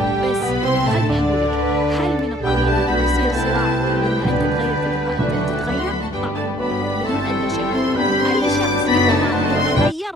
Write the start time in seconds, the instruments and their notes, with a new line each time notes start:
Already playing: double bass section G1, bassoon G3, french horn section G3, viola section G3, cello section D4, clarinet G4, violin section G4 G5, cor anglais G4, flute G5
0.19 cello section G4
0.41 double bass section B1, french horn section B3, viola section B3, bassoon B3, clarinet B4, violin section B4 B5, cor anglais B4, flute B5
0.64 double bass section C2, french horn section C4, viola section C4, bassoon C4, cello section E4, clarinet C5, cor anglais C5, violin section C5 C6, flute C6
0.87 double bass section A1, viola section A3, french horn section A3, bassoon A3, clarinet A4, cor anglais A4, violin section A4 A5, flute A5
1.09 double bass section D2, french horn section D3, viola section D3, bassoon D3, clarinet D4, cor anglais D4, cello section D4, violin section D4 D5, flute D5
1.54 cello section B4
1.99 cello section A4
2.43 double bass section B1, french horn section G3, viola section G3 D4, bassoon B3, clarinet D4, cello section G4, cor anglais B4, violin section B4 G5, flute G6
2.54 viola section B3, violin section G4 D5
2.65 viola section G3 D4, french horn section A3, violin section B4 A5
2.76 viola section B3, violin section G4 D5
2.87 double bass section B1, viola section G3 D4, bassoon B3, french horn section B3, clarinet D4, cello section F#4, violin section B4 B5, cor anglais B4, flute G6
2.98 viola section B3, violin section G4 D5
3.10 viola section G3 D4, violin section B4
3.22 viola section B3, violin section G4 D5
3.32 double bass section C2, french horn section A3, bassoon C4, viola section C4 E4, cello section E4, clarinet E4, cor anglais B4, violin section B4 C5 A5, flute G6
3.45 viola section B3 C4, violin section G4 C5
3.56 viola section C4 E4, violin section B4 C5
3.68 viola section B3 C4, violin section G4 C5
3.77 double bass section C2, viola section C4 E4, cello section G4, violin section B4 C5
3.91 viola section B3 C4, violin section G4 C5
4.01 french horn section G3, viola section C4 E4, violin section B4 C5 G5
4.14 viola section B3 C4, violin section G4 C5
4.24 double bass section D2, french horn section D3, timpani D3, viola section G3 D4, bassoon B3, clarinet D4, cello section B4, cor anglais B4, violin section B4 D5, flute G6
4.37 viola section B3, violin section G4 D5
4.49 viola section G3 D4, violin section B4
4.61 viola section B3, violin section G4 D5
4.72 double bass section D2, viola section G3 D4, violin section B4
4.84 viola section B3, violin section G4 D5
4.95 viola section G3 D4, violin section B4
5.07 viola section B3, violin section G4 D5
5.18 double bass section D2, timpani D3, french horn section E3, viola section F#3 D4, bassoon A3, clarinet D4, violin section A4 D5 E5, cor anglais D5, flute F#6
5.30 french horn section F#3, viola section A3 F#4, violin section F#4 F#5
5.42 viola section F#3 D4, french horn section G3, violin section A4 D5 G5
5.53 viola section A3 F#4, french horn section A3, violin section F#4 F#5 A5
5.65 double bass section D2, viola section F#3 D4, french horn section B3, violin section A4 D5 B5
5.76 viola section A3 F#4, french horn section C4, violin section F#4 F#5 C6
5.89 viola section F#3 D4, french horn section B3, violin section A4 D5 B5
6.01 viola section A3 F#4, french horn section A3, violin section F#4 F#5 A5
6.11 double bass section G1, french horn section G3, bassoon G3, viola section B3 D4, clarinet D4, violin section B4 D5 G5, cor anglais D5, flute B5
6.23 viola section G3 B3, violin section G4 B4
6.35 french horn section A3, viola section B3 D4, violin section B4 D5 A5
6.47 viola section G3 B3, violin section G4 B4
6.58 double bass section G1, bassoon F#3, viola section B3 D4, french horn section B3, violin section B4 D5 B5, cor anglais B4, flute D6
6.70 viola section G3 B3, violin section G4 B4
6.81 bassoon G3, viola section B3 D4, violin section B4 D5
6.93 viola section G3 B3, violin section G4 B4
7.04 double bass section G1, viola section E3 E4, french horn section A3, bassoon A3, clarinet C4, violin section E4 C5 A5, cello section A4, cor anglais C5, flute E6
7.15 viola section G3 C4, violin section G4 E5
7.27 viola section E3 E4, french horn section G3, violin section E4 C5 G5
7.38 viola section G3 C4, violin section G4 E5
7.49 double bass section G1, viola section E3 E4, violin section E4 C5, clarinet E4
7.60 viola section G3 C4, violin section G4 E5
7.72 viola section E3 E4, clarinet C4, french horn section C4, violin section E4 C5 C6
7.84 viola section G3 C4, violin section G4 E5
7.95 double bass section G1, bassoon G3, viola section B3 D4, french horn section B3, clarinet D4, cello section G4, violin section B4 B5, cor anglais B4, flute G6
8.07 viola section G3 B3, violin section G4 D5
8.18 viola section B3 D4, french horn section C4, violin section B4 C6
8.29 viola section G3 B3, violin section G4 D5
8.41 double bass section G1, bassoon G3, viola section B3 D4, clarinet D4, cello section D4, french horn section D4, violin section B4 D6, cor anglais B4
8.52 viola section G3 B3, violin section G4 D5
8.64 bassoon F#3, viola section B3 D4, violin section B4
8.75 viola section G3 B3, violin section G4 D5
8.86 double bass section F#1, viola section A3 D#4, french horn section B3, cello section D#4, violin section F#4 C5 B5, cor anglais D5, flute A6
8.98 viola section C4 F#4, violin section A4 D#5
9.09 french horn section A3, viola section A3 D#4, violin section F#4 C5 A5
9.20 viola section C4 F#4, violin section A4 D#5
9.31 double bass section F#1, viola section A3 D#4, bassoon B3, cello section D4, clarinet D#4, violin section F#4 C5, cor anglais C5, flute F#6
9.42 viola section C4 F#4, violin section A4 D#5
9.54 viola section A3 D#4, bassoon A3, french horn section C4, violin section F#4 C5 C6
9.65 viola section C4 F#4, violin section A4 D#5
9.76 double bass section G1, timpani G2, viola section G3 D4, french horn section G3, bassoon G3, clarinet E4, cor anglais B4, violin section B4 D5 G5, flute G6
9.87 viola section B3, violin section G4 B4